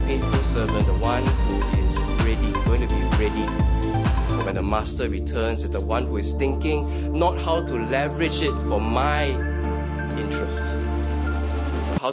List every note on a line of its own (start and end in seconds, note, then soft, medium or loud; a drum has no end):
0.00 0.20 A1 loud
0.00 0.19 C4 loud
0.00 0.19 E4 medium
0.00 0.19 A4 loud
0.00 0.19 A5 loud
0.10 open hi-hat loud
0.10 ride medium
0.22 0.66 A1 loud
0.22 0.66 C4 medium
0.22 0.66 E4 medium
0.22 0.66 D5 medium
0.22 0.66 D6 loud
0.22 closed hi-hat soft
0.22 cabasa medium
0.33 kick loud
0.33 clap loud
0.33 closed hi-hat loud
0.33 ride medium
0.33 cabasa medium
0.45 closed hi-hat soft
0.45 cabasa soft
0.57 open hi-hat loud
0.57 ride medium
0.68 0.78 A1 medium
0.68 0.77 C4 medium
0.68 0.77 E4 medium
0.68 0.77 C5 loud
0.68 0.77 C6 loud
0.68 closed hi-hat soft
0.68 cabasa medium
0.68 high woodblock medium
0.80 1.01 G1 loud
0.80 0.97 D4 medium
0.80 0.97 G4 medium
0.80 0.97 A#4 loud
0.80 0.97 A#5 loud
0.80 kick loud
0.80 closed hi-hat medium
0.80 ride medium
0.80 cabasa medium
0.92 closed hi-hat soft
0.92 cabasa soft
1.03 1.36 G1 medium
1.03 1.30 D4 medium
1.03 1.30 G4 medium
1.03 1.30 A#4 loud
1.03 1.30 A#5 medium
1.03 open hi-hat loud
1.03 ride medium
1.15 closed hi-hat soft
1.15 cabasa medium
1.26 kick loud
1.26 clap loud
1.26 closed hi-hat loud
1.26 ride medium
1.26 cabasa medium
1.38 1.71 G1 loud
1.38 1.70 D4 medium
1.38 1.70 G4 medium
1.38 1.70 A#4 medium
1.38 1.70 A#5 loud
1.38 closed hi-hat soft
1.38 cabasa soft
1.50 open hi-hat loud
1.50 ride medium
1.62 closed hi-hat soft
1.62 cabasa medium
1.62 high woodblock medium
1.73 2.06 G1 loud
1.73 2.05 D4 loud
1.73 2.05 G4 medium
1.73 2.05 A#4 loud
1.73 2.05 A#5 loud
1.73 kick loud
1.73 closed hi-hat loud
1.73 ride medium
1.73 cabasa medium
1.85 closed hi-hat soft
1.85 cabasa soft
1.96 open hi-hat loud
1.96 ride medium
1.96 high woodblock medium
2.08 2.52 G1 medium
2.08 2.52 D4 medium
2.08 2.52 G4 medium
2.08 2.52 D5 medium
2.08 2.52 D6 loud
2.08 closed hi-hat soft
2.08 cabasa medium
2.20 kick loud
2.20 clap loud
2.20 closed hi-hat loud
2.20 ride medium
2.20 cabasa medium
2.31 closed hi-hat soft
2.31 cabasa soft
2.43 open hi-hat loud
2.43 ride medium
2.55 2.64 G1 loud
2.55 2.63 D4 medium
2.55 2.63 G4 medium
2.55 2.63 C5 loud
2.55 2.63 C6 loud
2.55 closed hi-hat soft
2.55 cabasa medium
2.55 high woodblock medium
2.66 2.87 A1 loud
2.66 2.83 C4 medium
2.66 2.83 E4 medium
2.66 2.83 A4 loud
2.66 2.83 A5 loud
2.66 kick loud
2.66 closed hi-hat loud
2.66 ride medium
2.66 cabasa medium
2.78 closed hi-hat soft
2.78 cabasa soft
2.89 3.22 A1 loud
2.89 3.16 C4 medium
2.89 3.16 E4 medium
2.89 3.16 A4 loud
2.89 3.16 A5 medium
2.89 open hi-hat loud
2.89 ride medium
3.01 open hi-hat medium
3.01 cabasa medium
3.13 kick loud
3.13 clap loud
3.13 closed hi-hat loud
3.13 ride medium
3.13 cabasa medium
3.24 3.57 A1 loud
3.24 3.56 C4 medium
3.24 3.56 E4 medium
3.24 3.56 A4 medium
3.24 3.56 A5 loud
3.24 clap soft
3.24 closed hi-hat soft
3.24 cabasa soft
3.36 open hi-hat loud
3.36 ride medium
3.48 closed hi-hat soft
3.48 cabasa medium
3.48 high woodblock medium
3.59 3.92 A1 loud
3.59 3.91 C4 loud
3.59 3.91 E4 medium
3.59 3.91 A4 loud
3.59 3.91 A5 loud
3.59 kick loud
3.59 closed hi-hat loud
3.59 ride medium
3.59 cabasa medium
3.71 closed hi-hat soft
3.71 cabasa soft
3.83 open hi-hat loud
3.83 ride medium
3.94 4.27 A2 medium
3.94 4.26 C4 medium
3.94 4.26 E4 medium
3.94 4.26 G4 medium
3.94 4.26 G5 loud
3.94 closed hi-hat soft
3.94 cabasa medium
4.05 kick loud
4.05 clap loud
4.05 closed hi-hat loud
4.05 ride medium
4.05 cabasa medium
4.17 closed hi-hat soft
4.17 cabasa soft
4.17 high woodblock medium
4.29 4.50 A2 loud
4.29 4.50 C4 medium
4.29 4.50 E4 medium
4.29 4.50 D5 medium
4.29 4.49 D6 loud
4.29 open hi-hat loud
4.29 ride medium
4.41 closed hi-hat soft
4.41 cabasa medium
4.41 high woodblock medium
4.51 11.94 D2 medium
4.51 5.88 F3 medium
4.51 5.89 A3 medium
4.51 8.22 D4 medium
4.51 5.89 D4 medium
4.51 11.92 F4 medium
4.51 8.22 F4 medium
4.51 11.92 A4 medium
4.51 8.22 A4 medium
4.51 5.90 A4 medium
4.51 11.92 D5 medium
4.51 11.92 A5 medium
4.51 closed hi-hat medium
4.51 impact medium
4.75 4.89 D6 medium
4.99 closed hi-hat medium
5.10 closed hi-hat soft
5.22 closed hi-hat medium
5.45 5.58 G6 medium
5.45 closed hi-hat medium
5.69 5.82 A6 medium
5.91 6.35 F3 medium
5.91 6.35 A3 medium
5.91 6.36 D4 medium
5.91 6.36 A4 loud
5.91 closed hi-hat medium
6.15 6.28 A6 medium
6.15 closed hi-hat medium
6.27 closed hi-hat soft
6.37 7.74 F3 medium
6.37 7.75 A3 medium
6.37 7.75 D4 medium
6.37 7.76 A4 medium
6.37 closed hi-hat medium
6.50 closed hi-hat soft
6.62 6.75 F6 medium
6.62 closed hi-hat medium
6.73 closed hi-hat soft
6.85 closed hi-hat medium
6.96 closed hi-hat soft
7.08 closed hi-hat medium
7.20 closed hi-hat soft
7.31 closed hi-hat medium
7.43 closed hi-hat soft
7.55 7.64 G6 medium
7.55 closed hi-hat soft
7.66 8.01 G6 medium
7.66 closed hi-hat soft
7.77 8.21 F3 medium
7.77 8.21 A3 medium
7.77 8.22 D4 medium
7.77 8.22 A4 medium
7.77 closed hi-hat medium
7.89 closed hi-hat soft
8.01 closed hi-hat medium
8.13 closed hi-hat soft
8.23 9.60 F3 medium
8.23 9.61 A3 medium
8.23 11.94 D4 medium
8.23 9.61 D4 medium
8.23 11.94 F4 medium
8.23 11.94 A4 medium
8.23 9.62 A4 loud
8.23 closed hi-hat medium
8.23 riser medium
8.36 closed hi-hat soft
8.48 8.61 D6 medium
8.48 closed hi-hat medium
8.59 closed hi-hat soft
8.71 closed hi-hat medium
8.83 closed hi-hat soft
8.94 closed hi-hat medium
9.06 closed hi-hat soft
9.17 9.31 G6 medium
9.17 closed hi-hat medium
9.29 closed hi-hat soft
9.41 9.54 A6 medium
9.52 closed hi-hat soft
9.63 10.07 F3 medium
9.63 10.07 A3 medium
9.63 10.08 D4 medium
9.63 10.08 A4 loud
9.63 closed hi-hat medium
9.76 closed hi-hat soft
9.87 closed hi-hat medium
9.99 10.06 G6 medium
9.99 closed hi-hat soft
10.09 11.47 F3 medium
10.09 11.47 A3 medium
10.09 11.47 D4 medium
10.09 11.48 A4 medium
10.09 10.18 G6 medium
10.09 closed hi-hat medium
10.22 closed hi-hat soft
10.34 10.47 F6 medium
10.34 closed hi-hat medium
10.45 closed hi-hat soft
10.57 10.70 G6 medium
10.57 closed hi-hat medium
10.69 closed hi-hat soft
10.80 closed hi-hat medium
10.92 closed hi-hat soft
11.03 closed hi-hat medium
11.15 closed hi-hat soft
11.27 11.62 F6 medium
11.27 closed hi-hat soft
11.38 closed hi-hat soft
11.50 closed hi-hat medium
11.62 closed hi-hat soft
11.73 11.93 F3 medium
11.73 11.94 A3 medium
11.73 11.94 D4 medium
11.73 11.94 G4 medium
11.73 closed hi-hat medium
11.85 closed hi-hat soft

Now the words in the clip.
faithful servant, the one who is ready, going to be ready for when the master returns is the one who is thinking not how to leverage it for my interests, but how